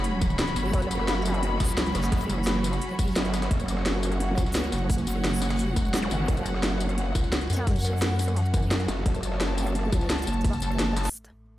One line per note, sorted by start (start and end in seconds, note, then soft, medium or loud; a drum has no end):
0.00 0.55 F#1 loud
0.00 11.10 F#3 medium
0.00 11.10 C#4 medium
0.00 11.10 F#4 medium
0.00 3.49 B5 medium
0.04 closed hi-hat loud
0.04 ride medium
0.21 kick loud
0.21 closed hi-hat medium
0.21 ride medium
0.21 tambourine medium
0.30 tambourine soft
0.39 snare loud
0.39 closed hi-hat medium
0.39 ride medium
0.47 snare medium
0.47 closed hi-hat soft
0.56 0.72 G1 loud
0.56 closed hi-hat medium
0.56 ride medium
0.56 tambourine medium
0.73 1.59 F#1 medium
0.73 kick loud
0.73 closed hi-hat medium
0.73 ride medium
0.82 closed hi-hat soft
0.82 tambourine soft
0.91 closed hi-hat medium
0.91 ride medium
0.91 tambourine medium
0.99 cross-stick soft
0.99 snare soft
1.08 snare loud
1.08 closed hi-hat medium
1.08 ride medium
1.25 closed hi-hat medium
1.25 ride medium
1.25 tambourine medium
1.34 cross-stick soft
1.34 closed hi-hat soft
1.43 closed hi-hat loud
1.43 ride medium
1.60 1.93 C#2 loud
1.60 kick loud
1.60 snare loud
1.60 closed hi-hat medium
1.60 ride medium
1.60 tambourine medium
1.69 snare soft
1.69 tambourine soft
1.77 snare loud
1.77 closed hi-hat loud
1.77 ride loud
1.86 snare soft
1.86 closed hi-hat soft
1.95 2.11 F#1 loud
1.95 snare loud
1.95 closed hi-hat medium
1.95 ride medium
1.95 tambourine medium
2.04 snare loud
2.04 ride medium
2.12 2.28 F#1 medium
2.12 kick loud
2.12 snare loud
2.12 closed hi-hat loud
2.12 ride medium
2.21 closed hi-hat soft
2.21 tambourine soft
2.29 2.80 F#1 loud
2.29 closed hi-hat medium
2.29 ride medium
2.29 tambourine medium
2.38 cross-stick soft
2.47 snare loud
2.47 closed hi-hat loud
2.47 ride medium
2.64 closed hi-hat medium
2.64 ride medium
2.64 tambourine medium
2.73 cross-stick soft
2.73 closed hi-hat soft
2.73 tambourine soft
2.82 closed hi-hat loud
2.82 ride medium
2.99 kick loud
2.99 closed hi-hat medium
2.99 ride medium
2.99 tambourine medium
3.08 tambourine soft
3.16 3.49 G1 loud
3.16 snare loud
3.16 closed hi-hat loud
3.16 ride medium
3.25 snare medium
3.25 closed hi-hat soft
3.34 snare loud
3.34 closed hi-hat medium
3.34 ride medium
3.34 tambourine medium
3.42 snare loud
3.42 closed hi-hat soft
3.42 ride medium
3.51 4.36 F#1 medium
3.51 9.04 F#5 medium
3.51 kick loud
3.51 closed hi-hat medium
3.51 ride medium
3.60 closed hi-hat soft
3.60 tambourine soft
3.68 closed hi-hat medium
3.68 ride medium
3.68 tambourine medium
3.77 cross-stick soft
3.77 snare soft
3.86 snare loud
3.86 closed hi-hat loud
3.86 ride medium
4.03 closed hi-hat medium
4.03 ride medium
4.03 tambourine medium
4.12 cross-stick soft
4.12 closed hi-hat soft
4.20 closed hi-hat loud
4.20 ride medium
4.38 4.71 C#2 loud
4.38 kick loud
4.38 snare soft
4.38 closed hi-hat medium
4.38 ride medium
4.38 tambourine medium
4.46 snare soft
4.46 tambourine soft
4.55 snare loud
4.55 closed hi-hat loud
4.55 ride loud
4.64 snare soft
4.64 closed hi-hat soft
4.72 5.69 F#1 loud
4.72 closed hi-hat medium
4.72 ride medium
4.72 tambourine medium
4.90 kick loud
4.90 closed hi-hat loud
4.90 open hi-hat medium
4.98 closed hi-hat soft
4.98 tambourine soft
5.07 closed hi-hat medium
5.07 ride medium
5.07 tambourine medium
5.16 cross-stick soft
5.24 snare loud
5.24 closed hi-hat medium
5.24 ride medium
5.42 snare loud
5.42 closed hi-hat medium
5.42 ride medium
5.42 tambourine medium
5.50 cross-stick soft
5.50 snare loud
5.50 closed hi-hat soft
5.50 ride medium
5.50 tambourine soft
5.59 closed hi-hat loud
5.59 ride medium
5.69 5.96 F1 loud
5.76 kick loud
5.76 closed hi-hat medium
5.76 ride medium
5.76 tambourine medium
5.85 tambourine soft
5.94 6.10 E1 loud
5.94 snare loud
5.94 closed hi-hat loud
5.94 ride medium
6.02 snare medium
6.02 closed hi-hat soft
6.02 zap medium
6.11 6.27 G1 medium
6.11 closed hi-hat medium
6.11 ride medium
6.11 tambourine medium
6.28 7.14 F#1 medium
6.28 kick loud
6.28 closed hi-hat medium
6.28 ride medium
6.37 closed hi-hat soft
6.37 tambourine soft
6.46 closed hi-hat medium
6.46 ride medium
6.46 tambourine medium
6.54 cross-stick soft
6.54 snare soft
6.63 snare loud
6.63 closed hi-hat medium
6.63 ride medium
6.80 closed hi-hat medium
6.80 ride medium
6.80 tambourine medium
6.89 cross-stick soft
6.89 closed hi-hat soft
6.98 closed hi-hat loud
6.98 ride medium
7.15 7.48 C#2 loud
7.15 kick loud
7.15 snare soft
7.15 closed hi-hat medium
7.15 ride medium
7.15 tambourine medium
7.24 snare soft
7.24 tambourine soft
7.32 snare loud
7.32 closed hi-hat medium
7.32 ride medium
7.41 snare soft
7.41 closed hi-hat soft
7.50 8.87 F#2 loud
7.50 closed hi-hat medium
7.50 ride medium
7.50 tambourine medium
7.67 kick loud
7.67 closed hi-hat medium
7.67 open hi-hat medium
7.76 closed hi-hat soft
7.76 tambourine soft
7.84 closed hi-hat medium
7.84 ride medium
7.84 tambourine medium
7.93 cross-stick soft
8.02 snare loud
8.02 closed hi-hat medium
8.02 ride medium
8.19 closed hi-hat medium
8.19 ride medium
8.19 tambourine medium
8.28 cross-stick soft
8.28 closed hi-hat soft
8.28 tambourine soft
8.36 closed hi-hat medium
8.36 ride medium
8.54 kick loud
8.54 closed hi-hat medium
8.54 ride medium
8.54 tambourine medium
8.62 tambourine soft
8.71 snare loud
8.71 closed hi-hat medium
8.71 ride loud
8.80 snare medium
8.80 closed hi-hat soft
8.88 9.04 F#1 loud
8.88 snare loud
8.88 closed hi-hat medium
8.88 ride medium
8.88 tambourine medium
8.97 snare soft
9.06 9.91 F#1 loud
9.06 11.10 A5 medium
9.06 kick loud
9.06 closed hi-hat medium
9.06 ride medium
9.14 closed hi-hat soft
9.14 tambourine soft
9.23 closed hi-hat medium
9.23 ride medium
9.23 tambourine medium
9.32 cross-stick soft
9.32 snare soft
9.40 snare loud
9.40 closed hi-hat medium
9.40 ride medium
9.58 closed hi-hat medium
9.58 ride medium
9.58 tambourine medium
9.66 cross-stick soft
9.66 closed hi-hat soft
9.75 closed hi-hat medium
9.75 ride medium
9.92 10.26 C#2 medium
9.92 kick loud
9.92 snare soft
9.92 closed hi-hat medium
9.92 ride medium
9.92 tambourine medium
10.01 snare soft
10.01 tambourine soft
10.10 snare loud
10.10 closed hi-hat medium
10.10 ride medium
10.18 snare soft
10.18 closed hi-hat soft
10.27 11.10 F#1 loud
10.27 closed hi-hat medium
10.27 ride medium
10.27 tambourine medium
10.44 kick loud
10.44 closed hi-hat loud
10.44 open hi-hat medium
10.53 closed hi-hat soft
10.53 tambourine soft
10.62 closed hi-hat medium
10.62 ride medium
10.62 tambourine medium
10.71 cross-stick soft
10.79 snare loud
10.79 closed hi-hat medium
10.79 ride medium
10.96 snare loud
10.96 closed hi-hat medium
10.96 ride medium
10.96 tambourine medium
11.05 cross-stick soft
11.05 snare loud
11.05 closed hi-hat soft
11.05 ride medium
11.05 tambourine soft